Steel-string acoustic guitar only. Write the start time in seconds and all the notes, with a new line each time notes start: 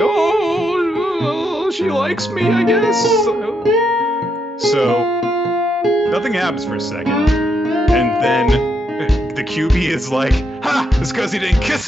Already playing: F2 G#4
0.57 F3
0.95 G#4
1.20 C3
1.81 G2
2.18 G#2
2.40 A#2 F3 A#3 C#4 F4
2.67 A4
2.83 A#4
3.00 F3
3.05 G#4
3.62 F2 A#4
4.00 C#4
4.22 F3
4.63 G#4
4.83 A#2
4.88 F4
5.23 F4
5.45 F3
5.84 G#4
6.05 F2 G#3
6.42 C#4
6.67 G#2
7.05 G2 D4
7.26 F2 G#3 D#4
7.65 F4
7.89 F3 F4
8.23 A#4
8.48 C3 G#4
8.88 D#4
9.12 F3
9.49 G#3
9.72 F2
10.11 C4
10.33 F3
10.71 C4
10.96 C3
11.55 G#2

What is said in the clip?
oh, she likes me, I guess. So nothing happens for a second. And then the Kyuubi is like, ha, it's because he didn't kiss